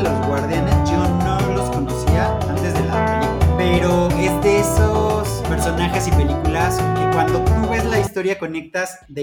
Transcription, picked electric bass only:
\new Staff \with { instrumentName = "Picked electric bass" } { \clef bass \time 4/4 \key d \major \tempo 4 = 89 fis,,8. c,16 fis,,8. c,16 b,,8 b,,8 a,,8 fis,,8 | e,8. b,,16 e,8. b,,16 b,,8. b,,16 e,8. a,,16 | d,8. a,,16 d,8. a,,16 a,,8. a,,16 d,8. a,,16 | }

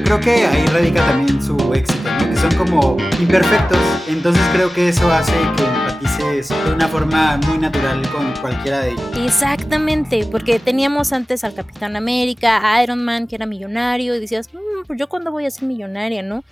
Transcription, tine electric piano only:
\new Staff \with { instrumentName = "Tine electric piano" } { \time 4/4 \key f \mixolydian \tempo 4 = 97 ees16 r16 <g des' f'>16 <des' f'>16 ees16 <g des' f'>16 <des' f'>16 r8. <g des' f'>16 r16 <des' f'>16 ees16 <g des' f'>16 r16 | ees16 r16 <g des' f'>16 <des' f'>16 ees16 <g des' f'>16 <des' f'>16 r16 <g des' f'>8 r4. | f16 r16 <g a ees'>16 <a ees'>16 f16 <g a ees'>16 <a ees'>16 r8. <g a ees'>16 r16 <a ees'>16 f16 <a ees'>16 r16 | f16 r16 <g a ees'>16 <a ees'>16 f16 <g a ees'>16 <a ees'>16 r8. <g a ees'>16 r16 <a ees'>16 f16 <g a ees'>16 r16 |
f16 r16 <g a ees'>16 <a ees'>16 f16 <g a ees'>16 <a ees'>16 r8. <g a ees'>16 r16 <a ees'>16 f16 <g a ees'>16 r16 | f16 r16 <g a ees'>16 <a ees'>16 f16 <g a ees'>16 <a ees'>16 r8. <g a ees'>16 r16 <a ees'>16 f16 <g a ees'>16 r16 | }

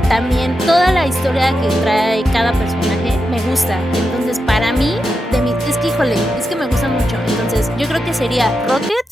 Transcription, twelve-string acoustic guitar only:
\new Staff \with { instrumentName = "Twelve-string acoustic guitar" } { \time 4/4 \key f \major \tempo 4 = 108 <f c' g' a'>8 <f c' g' a'>16 <c' g' a'>16 <f c' g' a'>8. <c' g' a'>8 <c' g' a'>16 <f c' g' a'>8 <f c' g' a'>8 <f c' g' a'>16 <c' g' a'>16 | <f c' g' a'>8 <f c' g' a'>16 <c' g' a'>16 <f c' g' a'>8. <c' g' a'>8 <c' g' a'>16 <f c' g' a'>8 <f c' g' a'>8 <f c' g' a'>16 <c' g' a'>16 | <bes, d f c' d' bes'>8 <f c' d' bes'>16 <f c' d' bes'>16 <bes, d f c' d' bes'>8. <f c' d' bes'>8 <f c' d' bes'>16 <f c' d' bes'>8 <bes, d f c' d' bes'>8 <f c' d' bes'>16 <f c' d' bes'>16 | <bes, d f c' d' bes'>8 <f c' d' bes'>16 <f c' d' bes'>16 <bes, d f c' d' bes'>8. <f c' d' bes'>8 <f c' d' bes'>16 <f c' d' bes'>8 <bes, d f c' d' bes'>8 <f c' d' bes'>16 <f c' d' bes'>16 | }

